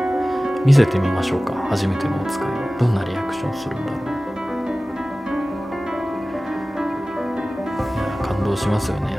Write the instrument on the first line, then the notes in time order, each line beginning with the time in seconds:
harp
Already playing: C#4 E4 F#4
0.44 C#4
0.74 E4
1.04 C#4
1.65 D#4
1.94 C#4
2.25 E4
2.55 C#4
3.15 E4
3.76 D#4
4.06 E4
4.36 E4
4.66 D#4
4.96 E4
5.26 C#4
5.86 E4
6.46 D#4
6.76 E4
7.07 E4
7.37 D#4
7.66 E4
7.97 C#4
8.56 E4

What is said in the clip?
見せてみましょうか。初めてのお使い。どんなリアクションするんだろう。いや感動しますよね。